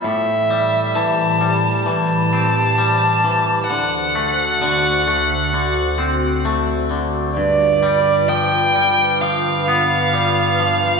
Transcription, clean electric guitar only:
\new Staff \with { instrumentName = "Clean electric guitar" } { \clef bass \time 4/4 \key a \minor \tempo 4 = 65 a,8 g8 e8 g8 e8 c'8 g8 e8 | d8 a8 d8 a8 d8 c'8 a8 d8 | g,8 g8 f8 g8 f8 b8 g8 f8 | }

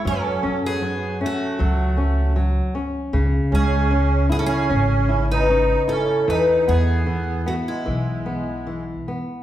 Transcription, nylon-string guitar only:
\new Staff \with { instrumentName = "Nylon-string guitar" } { \time 4/4 \key cis \minor \tempo 4 = 77 fis8 cis'8 fis8 cis'8 fis8 cis'8 fis8 cis'8 | cis8 gis8 cis'8 e'8 cis'8 e'8 cis'8 e'8 | e8 b8 e8 b8 e8 b8 e8 b8 | }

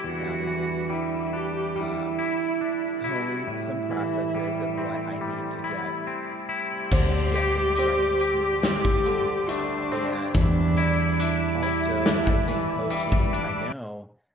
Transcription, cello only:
\new Staff \with { instrumentName = "Cello" } { \time 4/4 \key e \minor \tempo 4 = 70 fis'4 e'8 g'8 e'4. fis'8 | e'2. r4 | g'2 g'4 d'4 | d'4 e'2~ e'8 r8 | }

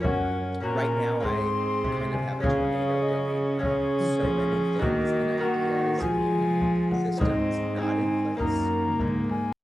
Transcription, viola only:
\new Staff \with { instrumentName = "Viola" } { \time 4/4 \key ees \dorian \tempo 4 = 100 des'4 des'4 c'2 | des'2 des'2 | bes4 bes4 aes2 | c'4 c'4 bes2 | }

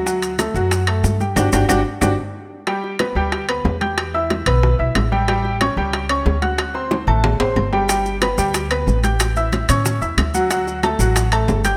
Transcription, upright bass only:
\new Staff \with { instrumentName = "Upright bass" } { \clef bass \time 4/4 \key g \major \tempo 4 = 184 d,4. fis,4. g,4 | g,,8 g,,8 g,,8 r8 g,,8 r4. | r4. d,4. e,4~ | e,4. b,,4 b,,8 a,,4~ |
a,,4. cis,4. d,4~ | d,4. a,,4 a,,8 g,,4~ | g,,4. d,4. a,,4~ | a,,4. a,4 e,8 d,4~ |
d,4. a,,4. g,,4 | }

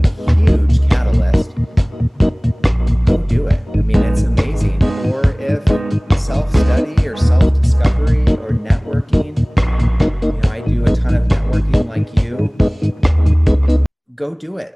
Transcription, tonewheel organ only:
\new Staff \with { instrumentName = "Tonewheel organ" } { \clef bass \time 4/4 \key ees \minor \tempo 4 = 69 r16 <ees, bes,>16 <ges bes ees'>16 <ees, bes,>16 r16 <ees, bes,>16 <ges bes ees'>16 <ees, bes,>16 r16 <ees, bes,>16 <ges bes ees'>16 <ees, bes,>16 r16 <ees, bes,>16 <ges bes ees'>16 <ees, bes,>16 | r16 <aes, ees>16 <aes ces' ees'>16 <aes, ees>16 r16 <aes, ees>16 <aes ces' ees'>16 <aes, ees>16 r16 <aes, ees>16 <aes ces' ees'>16 <aes, ees>16 r16 <aes, ees>16 <aes ces' ees'>16 <ces' ees'>16 | r16 <ees, bes,>16 <ges bes ees'>16 <ees, bes,>16 r16 <ees, bes,>16 <ges bes ees'>16 <ees, bes,>16 r16 <ees, bes,>16 <ges bes ees'>16 <ees, bes,>16 r16 <ees, bes,>16 <ges bes ees'>16 <bes ees'>16 | r16 <aes, ees>16 <aes ces' ees'>16 <aes, ees>16 r16 <aes, ees>16 <aes ces' ees'>16 <aes, ees>16 r16 <aes, ees>16 <aes ces' ees'>16 <aes, ees>16 r16 <aes, ees>16 <aes ces' ees'>16 <ces' ees'>16 | }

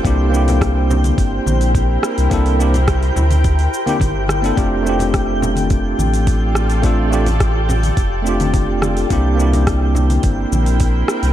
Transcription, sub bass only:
\new Staff \with { instrumentName = "Sub bass" } { \clef bass \time 4/4 \key f \major \tempo 4 = 106 c,2 g,,8 bes,,4 r16 c,16 | c,4. d,4 r8 g,,4 | f,,2~ f,,8 a,,4.~ | a,,2 f,,2 |
c,2 g,,8 bes,,4 r16 c,16 | }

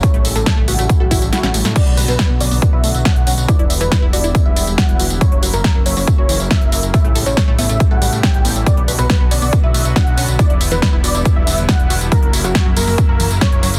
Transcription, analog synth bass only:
\new Staff \with { instrumentName = "Analog synth bass" } { \clef bass \time 4/4 \key b \minor \tempo 4 = 139 r16 a,,16 a,,16 a,,16 r16 a,,16 a,,16 a,,16 r16 a,,16 a,,16 a,,16 r16 a,,16 a,,16 a,16 | r16 b,,16 b,,16 b,,16 r16 b,,16 b,,16 b,,16 r16 b,,16 b,,16 b,,16 r16 b,,16 b,,16 b,,16 | r16 e,,16 e,,16 e,,16 r16 e,,16 e,,16 e,,16 r16 e,,16 e,,16 e,,16 r16 e,,16 e,,16 e,,16 | r16 fis,,16 fis,,16 fis,,16 r16 fis,,16 fis,,16 fis,,16 r16 fis,,16 fis,,16 fis,,16 r16 fis,,16 fis,,16 fis,,16 |
r16 a,,16 a,,16 a,,16 r16 a,,16 a,,16 a,,16 r16 a,16 a,,16 a,16 r16 a,,16 a,,16 a,,16 | r16 b,,16 b,,16 b,,16 r16 b,,16 b,,16 b,,16 r16 b,,16 b,,16 b,,16 r16 b,,16 b,,16 b,,16 | r16 e,,16 e,,16 e,,16 r16 e,,16 e,,16 e,,16 r16 e,,16 e,,16 e,,16 r16 e,,16 e,,16 e,,16 | r16 fis,,16 fis,,16 fis,,16 r16 fis,,16 fis,,16 fis,,16 r16 fis,,16 fis,,16 fis,,16 r16 fis,,16 fis,,16 fis,,16 | }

